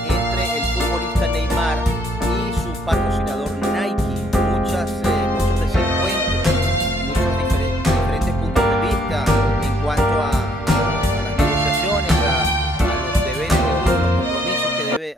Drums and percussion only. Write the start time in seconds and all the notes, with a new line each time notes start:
0.10 kick, closed hi-hat
0.45 closed hi-hat
0.63 closed hi-hat
0.81 closed hi-hat
1.15 kick, closed hi-hat
1.33 closed hi-hat
1.50 closed hi-hat
1.86 kick, closed hi-hat
2.04 closed hi-hat
2.22 closed hi-hat
2.57 kick, closed hi-hat
2.75 closed hi-hat
2.92 kick, closed hi-hat
3.27 closed hi-hat
3.46 closed hi-hat
3.63 closed hi-hat
3.98 kick, closed hi-hat
4.16 closed hi-hat
4.33 kick, closed hi-hat
4.69 closed hi-hat
4.87 closed hi-hat
5.04 closed hi-hat
5.40 closed hi-hat
5.56 closed hi-hat
5.74 kick, crash
6.09 closed hi-hat
6.45 snare, clap, closed hi-hat
6.62 closed hi-hat
6.80 closed hi-hat
7.15 kick, closed hi-hat
7.50 kick, closed hi-hat
7.85 snare, clap, closed hi-hat
8.21 kick, closed hi-hat
8.56 kick, closed hi-hat
8.91 kick, closed hi-hat
9.27 snare, clap, closed hi-hat
9.63 closed hi-hat
9.97 kick, closed hi-hat
10.32 kick, closed hi-hat
10.68 snare, clap, closed hi-hat
11.03 kick, closed hi-hat
11.39 kick, closed hi-hat
11.74 closed hi-hat
12.10 snare, clap, closed hi-hat
12.45 closed hi-hat
12.79 kick, closed hi-hat
13.15 kick, closed hi-hat
13.33 snare, closed hi-hat
13.51 snare, clap, closed hi-hat
13.86 kick, closed hi-hat